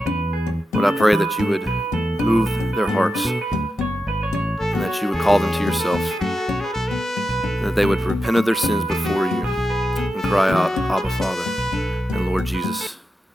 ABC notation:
X:1
M:4/4
L:1/16
Q:"Swing 16ths" 1/4=112
K:A
V:1 name="Clean electric guitar"
B2 G z2 B A2 B2 A2 B2 A2 | B2 A2 B A2 B A B2 z c2 B c | c2 A2 c2 A2 c2 B2 A G A A | c B A2 z B B A2 z A2 z c2 B |
B2 G2 B2 G2 B2 A2 G z G z | c B A2 z B B A2 z A2 z B2 A |]
V:2 name="Trumpet"
z16 | z16 | z2 A F3 G4- G A3 F2- | F G A B8 z4 z |
z2 A F3 G4- G A3 F2- | F G A B8 z4 z |]
V:3 name="Steel-string acoustic guitar"
C2 z3 A,2 E2 z A,2 z2 A,2 | D2 z C2 B,2 D2 z A,2 B,2 z2 | C2 z B,2 z2 E2 z A,2 B,2 A,2 | C2 z B,2 A,2 ^D2 z A,2 B,2 A,2 |
C2 z B,2 A,2 z3 B,2 C2 B,2 | C2 z C2 A,2 D2 z A,2 B,2 A,2 |]
V:4 name="Fingered electric bass" clef=bass
E,,4- E,, C,2 z E, z G,, z B,,, z E,,2 | B,,,4- B,,, G,,2 z B,, z D,, z F,,,2 G,,,2 | A,,,2 A,,,2 z2 E,, E,,4- E,, E,, z F,, z | B,,, z B,,,2 z2 B,,, B,,,8 z |
E,,2 E,,2 z2 B,,, B,,,4- B,,, B,,, z E, z | B,,, z B,,,2 z2 B,,, B,,,8 z |]